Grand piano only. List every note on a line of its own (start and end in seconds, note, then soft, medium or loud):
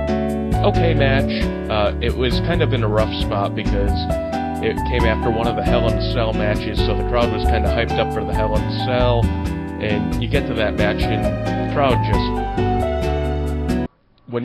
0.00 0.50 E5 loud
0.54 0.99 F#5 loud
0.97 1.21 C#5 medium
1.20 2.94 D5 medium
3.87 4.08 F#5 medium
4.10 4.33 E5 medium
4.33 4.78 G5 medium
4.77 5.00 A5 medium
5.00 5.22 B5 loud
5.22 5.45 G5 medium
5.46 5.65 F#5 medium
5.68 6.52 E5 medium
7.45 7.66 F#5 medium
7.68 7.73 E5 medium
7.90 8.35 G5 medium
8.35 8.80 A5 medium
8.80 9.00 G5 medium
9.00 9.86 A5 medium
11.02 11.23 F#5 medium
11.25 11.47 D#5 medium
11.46 11.92 G5 medium
11.92 12.14 A5 medium
12.13 12.34 B5 loud
12.37 12.57 G5 medium
12.59 12.79 F#5 medium
12.82 13.66 E5 medium